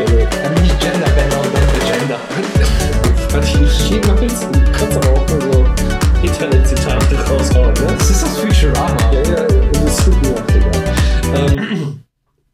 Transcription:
Already playing: D3 A3 D4 F#4 E5, riser
0.07 F#3 D4 A4 B4, kick, snare, closed hi-hat, shaker
0.20 F#4, shaker
0.32 F#3 D4 A4 C#5 D5, snare, open hi-hat, shaker
0.45 F#3 D4 A4 D5, closed hi-hat, shaker
0.57 F#3 D4 F#4 A4 C#5, kick, snare, closed hi-hat, shaker
0.69 A3, snare, closed hi-hat, shaker
0.82 F#3 D4 F#4 A4 D5, snare, open hi-hat, shaker
0.94 A3, snare, closed hi-hat, shaker
1.06 F#3 A3 D4 A4 C#5 D5, kick, snare, closed hi-hat, shaker
1.19 E4, snare, closed hi-hat, shaker
1.31 F#3 A3 D4 A4 C#5, snare, open hi-hat, shaker
1.44 F#3 A3 D4 A4 C#5, snare, closed hi-hat, shaker
1.56 F#3 D4 B4 C#5, kick, snare, closed hi-hat, shaker
1.62 snare
1.69 A3, snare, shaker
1.75 snare
1.81 F#3 A3 D4 A4 C#5 E5, snare, open hi-hat, shaker
1.87 snare
1.93 B3, snare, closed hi-hat, shaker
2.00 snare
2.30 snare
2.43 snare
2.55 D2 F#3 D4 F#4 A4 C#5, kick, closed hi-hat, impact, shaker
2.68 A3, closed hi-hat
2.80 F#3 D4 F#4 A4 D5, open hi-hat, shaker
2.93 A1 A3, closed hi-hat, shaker
3.04 F#3 A3 D4 A4 C#5, kick, clap, closed hi-hat, shaker
3.17 E4, closed hi-hat
3.30 D2 F#3 A3 D4 A4 C#5, open hi-hat, shaker
3.42 F#3 A3 D4 A4 C#5, closed hi-hat, shaker
3.54 F#3 D4 A4 B4, kick, closed hi-hat, shaker
3.67 A1 A3
3.79 F#3 A3 D4 A4 C#5, open hi-hat, shaker
3.92 D4, closed hi-hat, shaker
4.04 D1 F#3 A3 D4 A4 B4, kick, clap, closed hi-hat, shaker
4.17 D4, shaker
4.29 F#3 A3 D4 A4 D5, open hi-hat, shaker
4.41 F#3 A3 D4 A4 C#5, closed hi-hat, shaker
4.53 D2 F#3 D4 A4 C#5, kick, closed hi-hat, shaker
4.66 D4, closed hi-hat
4.78 F#3 D4 A4 D5, open hi-hat, shaker
4.91 D2 D4, closed hi-hat, shaker
5.03 F#3 D4 A4 C#5, kick, clap, closed hi-hat, shaker
5.16 F#4, closed hi-hat
5.28 D2 F#3 D4 A4 C#5, open hi-hat, shaker
5.41 F#3 D4 A4 C#5, closed hi-hat, shaker
5.53 F#3 D4 F#4 A4 B4, kick, closed hi-hat, shaker
5.65 D1 D4
5.77 F#3 D4 A4 C#5, open hi-hat, shaker
5.90 F#4, closed hi-hat, shaker
6.02 E2 F#3 D4 A4 B4, kick, clap, closed hi-hat, shaker
6.15 F#4, shaker
6.27 F#3 D4 A4 D5, open hi-hat, shaker
6.40 F#3 D4 A4 C#5, closed hi-hat, shaker
6.52 D2 F#3 D4 A4 C#5, kick, closed hi-hat, shaker
6.64 D4, closed hi-hat
6.77 F#3 D4 A4 D5, open hi-hat, shaker
6.89 A1 D4, closed hi-hat, shaker
7.01 F#3 D4 A4 C#5, kick, clap, closed hi-hat, shaker
7.14 F#4, closed hi-hat
7.26 D2 F#3 D4 A4 C#5, open hi-hat, shaker
7.39 F#3 D4 A4 C#5, closed hi-hat, shaker
7.51 F#3 D4 F#4 A4 B4, kick, closed hi-hat, shaker
7.64 A1 D4
7.76 F#3 D4 A4 C#5, open hi-hat, shaker
7.88 F#4, closed hi-hat, shaker
8.00 D1 F#3 D4 A4 B4, kick, clap, closed hi-hat, shaker
8.13 F#4, shaker
8.25 F#3 D4 A4 D5, open hi-hat, shaker
8.38 F#3 D4 A4 C#5, closed hi-hat, shaker
8.50 D2 F#3 D4 F#4 A4 C#5, kick, closed hi-hat, shaker
8.63 A3, closed hi-hat
8.75 F#3 D4 F#4 A4 D5, open hi-hat, shaker
8.88 D2 A3, closed hi-hat, shaker
8.99 F#3 A3 D4 A4 C#5, kick, clap, closed hi-hat, shaker
9.12 E4, closed hi-hat
9.25 D2 F#3 A3 D4 A4 C#5, open hi-hat, shaker
9.37 F#3 A3 D4 A4 C#5, closed hi-hat, shaker
9.49 F#3 D4 B4, kick, closed hi-hat, shaker
9.62 D1 A3
9.74 F#3 A3 D4 A4 E5, open hi-hat, shaker
9.87 F#3 B3 D4 A4 D5, closed hi-hat, shaker
9.99 A1 F#3 A3 D4 C#5, kick, clap, closed hi-hat, shaker
10.12 B3, closed hi-hat, shaker
10.24 F#3 A3 D4 A4 D5, open hi-hat, shaker
10.36 A3, closed hi-hat, shaker
10.48 E2 E3 D4 G4 B4 D5, kick, closed hi-hat, shaker
10.61 B3, closed hi-hat
10.73 E3 D4 G4 C#5, open hi-hat, shaker
10.86 B1 B3, closed hi-hat, shaker
10.98 E3 B3 D4 G4 B4, kick, clap, closed hi-hat, shaker
11.11 F#4, closed hi-hat
11.23 E2 E3 B3 D4 G4 B4, open hi-hat, shaker
11.36 E3 B3 D4 G4 B4, closed hi-hat, shaker
11.48 E3 D4 E4 A4 C#5, kick, closed hi-hat, shaker

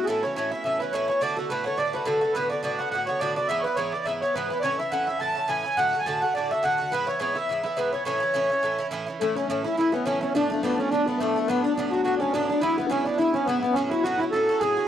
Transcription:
Already playing: A3 B3 C#4 E4 F#4
0.04 A2 G#4 A4
0.08 E3 C#4 E4 A4
0.23 E3 C#4 E4 C#5
0.35 A2 E3 C#4 E4 C#5
0.50 C#4 E4 E5
0.55 E3
0.64 A2 E3 C#4 E4 E5
0.79 C#4 E4 B4
0.83 E3
0.92 A2 E3 C#4 E4 C#5
1.08 E3 C#4 E4 C#5
1.21 A2 D3 A3 F#4 D5
1.36 D3 A3 F#4 A4
1.49 A2 D3 A3 F#4 B4
1.64 D3 A3 F#4 C#5
1.78 A2 D3 A3 F#4 D5
1.93 D3 A3 F#4 B4
2.05 A2 D3 A3 F#4 A4
2.21 D3 A3 F#4
2.33 A2 D3 B3 F#4 B4
2.50 D3 B3 F#4 D5
2.63 A2 D3 B3 F#4 D5
2.78 B3 F#4 F#5
2.82 D3
2.91 A2 D3 B3 F#5
2.95 F#4
3.06 B3 F#4 C#5
3.10 D3
3.19 A2 D3 B3 F#4 D5
3.35 B3 F#4 D5
3.39 D3
3.48 G#2 E3 B3 E4 E5
3.60 B4 C#5
3.64 E3 B3 E4 B4
3.76 G#2 E3 B3 E4 C#5
3.91 B3 E4 D5
3.95 E3
4.05 G#2 E3 B3 E4 E5
4.21 E3 B3 E4 C#5
4.34 G#2 E3 B3 E4 B4
4.49 B3 E4 B4
4.53 E3
4.60 A2 C#5 D5
4.64 E3 C#4 E4
4.78 C#4 E4 E5
4.83 E3
4.91 A2 E3 C#4 E4 F#5
5.07 E3 C#4 E4 E5
5.19 A2 E3 C#4 E4 A5
5.35 E3 C#4 E4
5.48 A2 E3 C#4 E4 G#5
5.64 E3 C#4 E4
5.77 A2 D3 A3 F#4 F#5
5.84 F#5 G#5
5.90 F#4 F#5
5.95 D3 A3
5.99 G#5
6.05 A2 D3 A3 F#4 A5
6.21 D3 A3 F#4 F#5
6.34 A2 D3 A3 D5
6.38 F#4
6.51 D3 A3 F#4 E5
6.63 A2 D3 A3 F#4 F#5
6.78 D3 A3 F#4
6.91 G#2 E3 B3 E4 B4
7.06 B3 E4 C#5
7.11 E3
7.18 G#2 E3 B3 E4 C#5
7.34 B3 E4 E5
7.38 E3
7.49 G#2 E3 B3 E4
7.63 E3 B3 E4 E5
7.77 G#2 E3 B3 E4 B4
7.92 E3 B3 E4 C#5
8.05 A2 E3 C#4 E4 C#5
8.20 E3 C#4 E4
8.34 A2 E3 C#4 E4
8.50 E3 C#4 E4
8.63 A2 E3 C#4 E4
8.78 E3 C#4 E4
8.91 A2 E3 C#4 E4
9.07 E3 C#4 E4
9.20 A2 E3 A3 C#4 E4 A4
9.35 C#4 E4 C#5
9.40 E3
9.48 A2 E3 C#4 C#5
9.52 E4
9.64 E3 C#4 E4
9.77 A2 E3 C#4 E4
9.92 E3 B3 C#4 E4 B4
10.05 A2 E3 C#4 E4 C#5
10.21 E3 C#4 E4 C#5
10.35 A2 F3 A3 D4
10.49 A3 D4
10.54 F3
10.62 A2 F3 A3 B3 D4 B4
10.77 F3 A3 C#4 D4 C#5
10.91 A2 F3 A3 D4
11.06 A3 B3 D4 B4
11.10 F3
11.18 A2 F3 A3 A4
11.23 D4
11.36 F3 A3 D4
11.47 A2 F#3 B3 D4 B4
11.63 B3 D4
11.68 F#3
11.75 A2 D4
11.79 F#3 B3 D4
11.90 B3 D4 F#4
11.94 F#3
12.03 A2 F#3 B3 F#4
12.08 D4
12.17 C#4 D4 C#5
12.22 F#3 B3 C#4
12.31 A2 F#3 B3 D4
12.36 D4
12.48 B3 D4
12.53 F#3
12.61 G#2 E3 B3 E4
12.77 B3 E4 B4
12.81 E3
12.87 G#2 E3 B3 C#4 D4 C#5
12.92 E4
13.04 B3 D4 E4
13.09 E3
13.17 G#2 E3 B3 E4
13.22 E4
13.33 E3 B3 C#4 E4 C#5
13.45 G#2 E3 B3 B4
13.49 B3 E4
13.59 B3 E4
13.64 E3 B3
13.72 A2 C#4 C#5
13.77 F#3 C#4 F#4
13.89 E4 F#4
13.93 F#3 C#4
14.02 A2 F#3 F#4
14.07 C#4 F#4
14.18 C#4 E4 F#4
14.23 F#3
14.31 A2 F#3 C#4 A4
14.36 F#4
14.49 F#3 C#4 F#4
14.60 A2 F#3 C#4 F#4 G#4
14.77 F#3 C#4 F#4

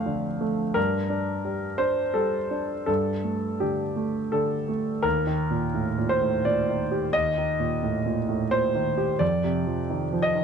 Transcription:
Already playing: F2 D3 A3 F5 A5
0.06 D3
0.41 A3
0.74 G2 A#4
1.10 D4
1.45 G3
1.78 D4 C5
2.14 G3 A4
2.51 D4
2.86 G2 A4
3.24 A3
3.60 D3 G4
3.96 A3
4.32 D3 A4
4.68 A3
5.03 D#2 A#4
5.27 D#3
5.50 A#2
5.74 A2
5.98 A#2
6.09 C5
6.21 A2
6.45 A#2 D5
6.70 D#3
6.92 G4
7.13 D#2 D#5
7.38 D#3
7.60 A#2
7.83 A2
8.05 A#2
8.29 A2
8.51 A#2 C5
8.75 D#3
8.98 G4
9.19 F2 D5
9.44 C3
9.67 F3
9.90 D#3
10.13 F3
10.22 D#5
10.35 D#3

